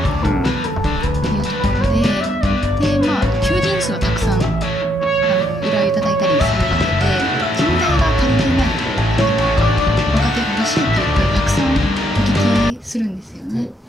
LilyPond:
<<
  \new Staff \with { instrumentName = "Synth bell" } { \time 4/4 \key a \mixolydian \tempo 4 = 151 r1 | r1 | r1 | r2. cis'''8 cis'''8 |
e'''8 e'''4 fis'''4 e'''8 e'''8 cis'''8~ | cis'''4. r4. cis'''8 cis'''8 | d'''8 d'''4 fis'''4 e'''8 e'''8 d'''8~ | d'''4. r4. d'''8 d'''8 | }
  \new Staff \with { instrumentName = "Analog synth lead" } { \time 4/4 \key a \mixolydian d''8 a'8 b'8 a'4 b'4. | b'8 cis''8 d''8 e''8 d''8 d''8 cis''8 b'8 | cis''8 cis''4 b'4 a'8 e''8 cis''8~ | cis''8 cis''4 d''8 cis''4 cis''8 cis''8 |
e''8 e''4 fis''4 e''8 e''8 cis''8~ | cis''4. r4. cis''8 cis''8 | d''8 d''4 fis''4 e''8 e''8 d''8~ | d''4. r4. d''8 d''8 | }
  \new Staff \with { instrumentName = "Distorted electric guitar" } { \time 4/4 \key a \mixolydian r4 <d d' fis' a'>8 r8 <d d' fis' a'>8 r4 <d d' fis' a'>8 | r4 <g b d' b'>8 r8 <g b d' b'>8 r4 <g b d' b'>8 | r4 <a cis' e' a'>8 r8 <a cis' e' a'>8 r4 <a cis' e' a'>8 | r4 <a cis' e' a'>8 r8 <a cis' e' a'>8 r4 <a cis' e' a'>8 |
<a, e a cis' e'>4 <a, e a cis' e'>8 <a, e a cis' e'>8 <a, e a cis' e'>4 <a, e a cis' e'>8 <a, e a cis' e'>8 | <a, e a cis' e'>4 <a, e a cis' e'>8 <a, e a cis' e'>8 <a, e a cis' e'>4 <a, e a cis' e'>8 <a, e a cis' e'>8 | <a, d a d' fis'>4 <a, d a d' fis'>8 <a, d a d' fis'>8 <a, d a d' fis'>4 <a, d a d' fis'>8 <a, d a d' fis'>8 | <g, d g bes d' g'>4 <g, d g bes d' g'>8 <g, d g bes d' g'>8 <g, d g bes d' g'>4 <g, d g bes d' g'>8 <g, d g bes d' g'>8 | }
  \new Staff \with { instrumentName = "Overdriven electric guitar" } { \clef bass \time 4/4 \key a \mixolydian <d fis a>8 <d fis>8 <d fis>8 <d fis>8 <d fis>8 <d fis>8 <d fis>8 <d fis>8 | <g b d'>8 <g b>8 <g b>8 <g b>8 <g b>8 <g b>8 <g b>8 <g b>8 | <a, e g>8 <a, e>8 <a, e>8 <a, e>8 <a, e>8 <a, e>8 <a, e>8 <a, e>8 | <a, e>8 <a, e>8 <a, e>8 <a, e>8 <a, e>8 <a, e>8 <a, e>8 <a, e>8 |
<a, e a cis' e' a'>4 <a, e a cis' e' a'>8 <a, e a cis' e' a'>8 <a, e a cis' e' a'>4 <a, e a cis' e' a'>8 <a, e a cis' e' a'>8 | <a, e a cis' e' a'>4 <a, e a cis' e' a'>8 <a, e a cis' e' a'>8 <a, e a cis' e' a'>4 <a, e a cis' e' a'>8 <a, e a cis' e' a'>8 | <a, d a d' fis' a'>4 <a, d a d' fis' a'>8 <a, d a d' fis' a'>8 <a, d a d' fis' a'>4 <a, d a d' fis' a'>8 <a, d a d' fis' a'>8 | <g, d g bes d' bes'>4 <g, d g bes d' bes'>8 <g, d g bes d' bes'>8 <g, d g bes d' bes'>4 <g, d g bes d' bes'>8 <g, d g bes d' bes'>8 | }
  \new Staff \with { instrumentName = "Picked electric bass" } { \clef bass \time 4/4 \key a \mixolydian d,8 b,,8 r4 d16 r16 d,8 d,8 r8 | g,,8 fis,,8 r4 g,16 r16 g,,8 g,,8 r8 | a,,8 g,,8 r4 a,16 r16 a,,8 a,,8 r8 | r1 |
a,,8 r16 e,16 r16 fis,,8 r4. e,16 r16 cis,16 | a,,8 r16 a,,16 r16 e,8 r8. a,,8 a,8 a,,8 | a,,8 r16 a,,16 r16 cis,8 r4. a,,16 r16 d,16 | g,,8 r16 g,,16 r16 d,8 r8. g,,8 g,8 g,,8 | }
  \new DrumStaff \with { instrumentName = "Drums" } \drummode { \time 4/4 <hh bd>8 <hh bd>8 <hh sn>8 hh8 <hh bd>8 <hh bd>16 hh16 <hh sn>8 hh8 | <hh bd>16 sn16 <hh bd>8 <hh sn>8 hh8 <hh bd>8 <hh bd>8 <hh sn>8 hh8 | <hh bd>16 sn16 <hh bd>8 <hh sn>8 hh8 <hh bd>8 <hh bd>16 hh16 <hh sn>8 hh8 | r4 r4 r4 r4 |
<cymc bd>8 <bd cymr>16 bd16 <cymr sn>8 cymr8 cymr8 cymr8 <cymr sn>8 <cymr sn>8 | <bd cymr>8 <bd cymr>8 <cymr sn>8 <bd cymr>8 cymr8 cymr8 <cymr sn>8 cymr8 | <bd cymr>8 <bd cymr>16 bd16 <cymr sn>8 cymr8 cymr8 cymr8 <cymr sn>8 cymr8 | <bd cymr>8 <bd cymr>8 <cymr sn>8 <bd cymr>8 cymr8 cymr8 <cymr sn>8 cymr8 | }
>>